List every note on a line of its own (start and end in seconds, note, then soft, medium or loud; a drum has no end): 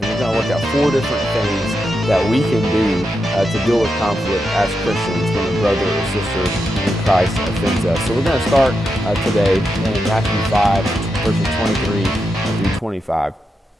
0.03 0.13 A1 medium
0.03 0.12 A2 medium
0.03 0.12 E3 medium
0.03 0.22 D5 medium
0.13 0.32 A1 medium
0.13 0.29 A2 medium
0.13 0.30 E3 medium
0.22 0.41 E5 medium
0.33 0.42 C2 medium
0.33 0.43 C3 medium
0.33 0.43 G3 medium
0.43 0.62 A1 medium
0.43 0.59 A2 medium
0.43 0.60 E3 medium
0.43 0.64 D5 medium
0.62 0.82 D#2 medium
0.62 0.82 D#3 medium
0.62 0.83 A#3 medium
0.62 0.83 D#4 medium
0.62 0.82 C5 medium
0.83 0.92 A1 medium
0.83 0.92 A2 medium
0.83 0.92 E3 medium
0.83 1.03 C5 medium
0.93 1.02 A1 medium
0.93 1.03 A2 medium
0.93 1.03 E3 medium
1.03 1.22 D2 medium
1.03 1.23 D3 medium
1.03 1.23 A3 medium
1.03 1.23 D4 medium
1.03 1.41 D5 medium
1.23 1.42 A1 medium
1.23 1.43 A2 medium
1.23 1.43 E3 medium
1.23 1.44 A3 medium
1.43 1.62 G1 medium
1.43 1.63 G2 medium
1.43 1.63 D3 medium
1.43 1.64 G3 loud
1.43 1.85 C5 medium
1.64 1.73 A1 medium
1.64 1.73 A2 medium
1.64 1.74 E3 medium
1.73 1.83 A1 medium
1.73 1.84 A2 medium
1.73 1.84 E3 medium
1.84 1.93 A1 medium
1.84 1.93 A2 medium
1.84 1.93 E3 medium
1.84 2.03 A#4 medium
1.94 2.12 A1 medium
1.94 2.10 A2 medium
1.94 2.10 E3 medium
2.04 3.00 A4 medium
2.14 2.23 D2 medium
2.14 2.24 D3 medium
2.14 2.24 A3 medium
2.23 2.33 A1 medium
2.23 2.33 A2 medium
2.23 2.33 E3 medium
2.33 2.43 A1 medium
2.33 2.43 A2 medium
2.33 2.44 E3 medium
2.43 2.62 A1 medium
2.43 2.60 A2 medium
2.43 2.61 E3 medium
2.64 2.83 E2 medium
2.64 2.83 E3 medium
2.64 2.84 B3 medium
2.64 2.84 E4 loud
2.84 2.94 G1 medium
2.84 2.94 G2 medium
2.84 2.94 D3 medium
2.94 3.04 A1 medium
2.94 3.03 A2 medium
2.94 3.04 E3 medium
3.04 3.14 A1 medium
3.04 3.13 A2 medium
3.04 3.14 E3 loud
3.14 3.24 A1 medium
3.14 3.23 A2 medium
3.14 3.24 E3 medium
3.24 3.34 A1 medium
3.24 3.33 A2 medium
3.24 3.34 E3 medium
3.24 3.45 D5 medium
3.34 3.53 A1 medium
3.34 3.51 A2 medium
3.34 3.51 E3 medium
3.45 3.65 E5 medium
3.55 3.64 C2 medium
3.55 3.64 C3 medium
3.55 3.65 G3 medium
3.64 3.83 A1 medium
3.64 3.81 A2 medium
3.64 3.81 E3 medium
3.64 3.85 D5 medium
3.84 4.03 D#2 medium
3.84 4.04 D#3 medium
3.84 4.05 A#3 medium
3.84 4.05 D#4 medium
3.84 4.47 C5 medium
4.04 4.14 A1 medium
4.04 4.14 A2 medium
4.04 4.14 E3 medium
4.14 4.24 A1 medium
4.14 4.25 A2 medium
4.14 4.25 E3 medium
4.25 4.43 D2 medium
4.25 4.44 D3 medium
4.25 4.45 A3 medium
4.25 4.45 D4 loud
4.44 4.63 A1 medium
4.44 4.64 A2 medium
4.44 4.65 E3 medium
4.44 4.65 A3 loud
4.44 4.86 A#4 medium
4.65 4.83 G1 medium
4.65 4.85 G2 medium
4.65 4.85 D3 medium
4.65 4.85 G3 loud
4.85 4.94 A1 medium
4.85 4.94 A2 medium
4.85 4.95 E3 medium
4.85 5.66 A4 medium
4.95 5.04 A1 medium
4.95 5.04 A2 medium
4.95 5.04 E3 loud
5.05 5.14 A1 medium
5.05 5.14 A2 medium
5.05 5.15 E3 medium
5.15 5.34 A1 medium
5.15 5.31 A2 medium
5.15 5.32 E3 medium
5.35 5.44 D2 medium
5.35 5.44 D3 medium
5.35 5.45 A3 medium
5.46 5.55 A1 medium
5.46 5.54 A2 medium
5.46 5.54 E3 medium
5.55 5.65 A1 medium
5.55 5.64 A2 medium
5.55 5.65 E3 medium
5.64 5.84 C2 medium
5.64 5.84 C3 medium
5.64 5.85 G3 medium
5.64 5.85 C4 medium
5.64 6.02 G4 medium
5.85 6.04 A1 medium
5.85 6.04 A2 medium
5.85 6.05 E3 medium
5.85 6.05 A3 medium
6.05 6.24 G1 medium
6.05 6.25 G2 medium
6.05 6.25 D3 medium
6.05 6.25 G3 medium
6.25 6.44 C2 medium
6.25 6.45 C3 medium
6.25 6.45 G3 medium
6.25 6.46 C4 medium
6.45 6.55 A1 medium
6.45 6.55 A2 medium
6.45 6.55 E3 medium
6.45 kick loud
6.45 crash loud
6.45 crash medium
6.56 6.65 A1 medium
6.56 6.65 A2 medium
6.56 6.65 E3 medium
6.56 kick medium
6.66 6.75 A1 medium
6.66 6.76 A2 medium
6.66 6.75 E3 medium
6.66 kick medium
6.76 6.84 G2 medium
6.76 6.85 G3 medium
6.76 6.85 D4 medium
6.76 kick medium
6.85 7.04 A1 medium
6.85 7.02 A2 medium
6.85 7.02 E3 medium
6.85 snare loud
6.85 crash medium
7.05 7.25 A1 medium
7.05 7.25 A2 loud
7.05 7.25 E3 loud
7.05 7.26 A3 loud
7.05 kick loud
7.26 7.35 A1 medium
7.26 7.35 A2 medium
7.26 7.36 E3 medium
7.26 kick medium
7.26 crash medium
7.36 7.45 D2 medium
7.36 7.45 D3 loud
7.36 7.46 A3 loud
7.36 kick medium
7.46 7.55 A1 medium
7.46 7.55 A2 medium
7.46 7.55 E3 medium
7.46 kick medium
7.56 7.65 A1 medium
7.56 7.65 A2 medium
7.56 7.64 E3 medium
7.56 kick medium
7.66 7.75 E2 medium
7.66 7.75 E3 medium
7.66 7.76 B3 loud
7.66 snare loud
7.66 crash medium
7.76 7.95 A1 medium
7.76 7.92 A2 medium
7.76 7.92 E3 medium
7.76 kick loud
7.95 8.05 A1 medium
7.95 8.04 A2 medium
7.95 8.04 E3 medium
7.95 kick loud
8.05 8.25 A1 medium
8.05 8.21 A2 medium
8.05 8.22 E3 medium
8.05 kick medium
8.05 crash medium
8.24 8.45 D#2 medium
8.24 8.44 D#3 loud
8.24 8.45 A#3 medium
8.24 8.45 D#4 loud
8.24 kick loud
8.45 8.55 A1 medium
8.45 8.54 A2 medium
8.45 8.55 E3 medium
8.45 snare loud
8.45 crash medium
8.55 8.65 C2 loud
8.55 8.64 C3 medium
8.55 8.64 G3 medium
8.55 kick loud
8.64 8.84 A1 medium
8.64 8.81 A2 medium
8.64 8.81 E3 medium
8.64 kick medium
8.84 8.95 D2 loud
8.84 8.94 D3 medium
8.84 8.95 A3 medium
8.84 kick loud
8.84 crash medium
8.94 9.14 A1 medium
8.94 9.11 A2 medium
8.94 9.11 E3 medium
8.94 kick medium
9.14 9.25 A1 medium
9.14 9.23 A2 medium
9.14 9.24 E3 medium
9.14 kick loud
9.24 9.44 A1 medium
9.24 9.41 A2 medium
9.24 9.41 E3 medium
9.24 snare loud
9.24 crash medium
9.44 9.55 G1 loud
9.44 9.54 G2 medium
9.44 9.54 D3 loud
9.44 kick loud
9.54 9.65 A1 medium
9.54 9.63 A2 medium
9.54 9.64 E3 medium
9.54 kick medium
9.64 9.75 A1 medium
9.64 9.73 A2 medium
9.64 9.73 E3 loud
9.64 kick loud
9.64 crash medium
9.74 9.85 A1 medium
9.74 9.84 A2 medium
9.74 9.84 E3 medium
9.74 kick medium
9.85 9.95 A1 medium
9.85 9.95 A2 medium
9.85 9.94 E3 medium
9.85 kick medium
9.94 10.04 G2 loud
9.94 10.04 G3 medium
9.94 10.04 D4 medium
9.94 kick medium
10.04 10.24 A1 medium
10.04 10.21 A2 medium
10.04 10.21 E3 medium
10.04 snare loud
10.04 crash medium
10.24 10.44 A1 loud
10.24 10.44 A2 medium
10.24 10.44 E3 loud
10.24 10.45 A3 medium
10.24 kick loud
10.45 10.55 A1 medium
10.45 10.54 A2 medium
10.45 10.55 E3 medium
10.45 kick medium
10.45 crash medium
10.55 10.64 D2 medium
10.55 10.64 D3 loud
10.55 10.64 A3 loud
10.55 kick medium
10.65 10.74 A1 medium
10.65 10.73 A2 medium
10.65 10.73 E3 medium
10.65 kick medium
10.74 10.84 A1 medium
10.74 10.84 A2 medium
10.74 10.83 E3 medium
10.74 kick medium
10.84 10.94 E2 medium
10.84 10.93 E3 medium
10.84 10.94 B3 loud
10.84 snare loud
10.84 crash medium
10.94 11.14 A1 medium
10.94 11.11 A2 medium
10.94 11.11 E3 medium
10.94 kick loud
11.14 11.25 A1 loud
11.14 11.23 A2 medium
11.14 11.24 E3 medium
11.14 kick loud
11.25 11.44 A1 medium
11.25 11.41 A2 medium
11.25 11.41 E3 medium
11.25 kick medium
11.25 crash medium
11.44 11.64 D#2 medium
11.44 11.64 D#3 loud
11.44 11.64 A#3 medium
11.44 11.65 D#4 loud
11.44 kick loud
11.65 11.74 A1 medium
11.65 11.74 A2 medium
11.65 11.75 E3 medium
11.65 snare loud
11.65 crash medium
11.74 11.84 C2 loud
11.74 11.84 C3 medium
11.74 11.84 G3 loud
11.74 kick loud
11.84 12.04 A1 medium
11.84 12.01 A2 medium
11.84 12.01 E3 medium
11.84 kick medium
12.04 12.14 D2 loud
12.04 12.14 D3 medium
12.04 12.14 A3 loud
12.04 kick loud
12.04 crash medium
12.15 12.34 A1 medium
12.15 12.31 A2 medium
12.15 12.31 E3 medium
12.15 kick medium
12.34 12.44 A1 medium
12.34 12.44 A2 medium
12.34 12.44 E3 loud
12.45 12.63 A1 medium
12.45 12.61 A2 medium
12.45 12.61 E3 medium
12.45 snare medium
12.65 12.74 G1 medium
12.65 12.74 G2 medium
12.65 12.74 D3 loud
12.65 floor tom medium
12.75 12.79 A1 medium
12.75 12.79 A2 medium
12.75 12.79 E3 medium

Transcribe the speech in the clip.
And we're going to look at four different things that we can do uh, to deal with conflict as Christians when a brother or sister in Christ offends us. So we're going to start uh, today in Matthew 5, t- verses 23 uh, through 25.